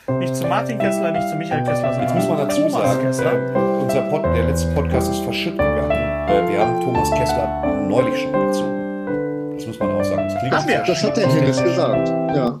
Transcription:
0.08 C3 C5
0.44 D5
0.80 G3 E4 G4 E5
1.14 F5
1.51 B2 G5
1.68 D5
1.84 E5
2.00 F5
2.17 G3 D4 G4 E5
2.49 D5
2.84 C3 C5
3.19 B4
3.55 G3 E4 G4 C5
3.89 E5
4.24 E2 C5
4.92 G3 E4 G4
5.59 D2 D5
5.90 E5
6.28 F3 F4 A4 F5
6.61 G5
6.95 D2 A5
7.12 E5
7.29 F#5
7.63 D3 C4 A4 D5
7.98 C5
8.34 G3 D4 G4 C5
9.07 D3 B4
9.81 G2 C5
10.00 D5
10.18 E5
10.36 F5
10.53 G5
10.71 F5
10.89 E5
11.06 D5
11.24 C3 C5
11.57 D5
11.93 E3 C4 G4 E5
12.29 G5

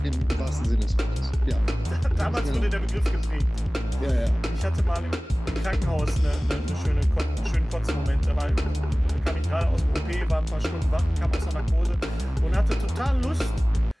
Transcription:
Already playing: D2
0.13 closed hi-hat
0.21 kick
0.30 snare, closed hi-hat
0.39 cross-stick
0.47 D2, closed hi-hat
0.64 A1, kick, closed hi-hat
0.82 closed hi-hat
0.90 kick
0.99 snare, closed hi-hat
1.16 C2, closed hi-hat
1.33 kick, cross-stick, closed hi-hat
1.42 cross-stick
1.51 A1, kick, closed hi-hat
1.68 snare, closed hi-hat
1.85 E2, closed hi-hat
2.02 kick, closed hi-hat
2.11 cross-stick
2.20 cross-stick, closed hi-hat
2.37 A1, snare, closed hi-hat
2.54 kick, open hi-hat
2.71 closed hi-hat
2.89 A1, closed hi-hat
2.97 kick
3.06 snare, closed hi-hat
3.15 cross-stick
3.23 A1, closed hi-hat
3.40 A1, kick, closed hi-hat
3.58 closed hi-hat
3.66 kick
3.75 snare, closed hi-hat
3.92 C2, closed hi-hat
4.09 kick, cross-stick, closed hi-hat
4.18 cross-stick
4.27 A1, kick, closed hi-hat
4.44 snare, closed hi-hat
4.61 E2, closed hi-hat
4.78 kick, closed hi-hat
4.87 cross-stick
4.96 cross-stick, closed hi-hat
5.13 snare, closed hi-hat
5.30 A1, kick, open hi-hat
5.47 kick, snare, closed hi-hat
5.56 snare
5.64 closed hi-hat
5.73 kick, snare
5.82 E2, closed hi-hat, mid tom
5.99 A1, closed hi-hat, mid tom
6.08 snare
6.16 D2, kick, closed hi-hat, crash
6.33 cross-stick, closed hi-hat
6.42 kick
6.51 snare, closed hi-hat
6.68 F2, closed hi-hat
6.85 kick, cross-stick, closed hi-hat
7.02 D2, kick, closed hi-hat
7.20 snare, closed hi-hat
7.37 A1, closed hi-hat
7.46 cross-stick
7.54 kick, closed hi-hat
7.71 closed hi-hat
7.89 D2, snare, closed hi-hat
8.06 kick, open hi-hat
8.23 kick, closed hi-hat
8.40 D2, closed hi-hat
8.49 kick
8.58 snare, closed hi-hat
8.66 cross-stick
8.75 D2, closed hi-hat
8.83 cross-stick
8.92 D2, kick, closed hi-hat
9.09 cross-stick, closed hi-hat
9.18 kick
9.27 snare, closed hi-hat
9.44 F2, closed hi-hat
9.61 kick, cross-stick, closed hi-hat
9.78 D2, kick, closed hi-hat
9.96 snare, closed hi-hat
10.13 A1, closed hi-hat
10.21 cross-stick
10.30 kick, closed hi-hat
10.47 closed hi-hat
10.64 E2, snare, closed hi-hat
10.82 kick, open hi-hat
10.99 kick, closed hi-hat
11.16 D2, closed hi-hat
11.25 kick
11.33 snare, closed hi-hat
11.42 cross-stick
11.51 closed hi-hat
11.59 cross-stick
11.68 A1, kick, closed hi-hat
11.85 cross-stick, closed hi-hat
11.94 kick
12.02 snare, closed hi-hat
12.20 C2, closed hi-hat
12.37 kick, cross-stick, closed hi-hat
12.54 A1, kick, closed hi-hat
12.71 snare, closed hi-hat
12.89 E2, closed hi-hat
12.97 cross-stick
13.06 kick, closed hi-hat
13.23 closed hi-hat
13.40 A1, snare, closed hi-hat
13.58 kick, open hi-hat
13.75 kick, closed hi-hat

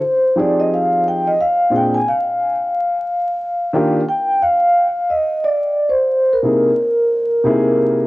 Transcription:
Already playing: C5
0.35 F3 C4 D#4 G4 G#4 D5
0.59 D#5
0.74 F5
1.08 G5
1.27 D#5
1.41 F5
1.70 A#2 C4 D4 F4 G#4
1.76 G5
1.94 G#5
2.08 F5
3.73 D#3 A#3 D4 F4 G4
4.09 G5
4.42 F5
5.10 D#5
5.44 D5
5.89 C5
6.33 A#4
6.42 C3 A#3 D#4 E4 G#4
7.44 C3 A#3 D#4 E4 G#4

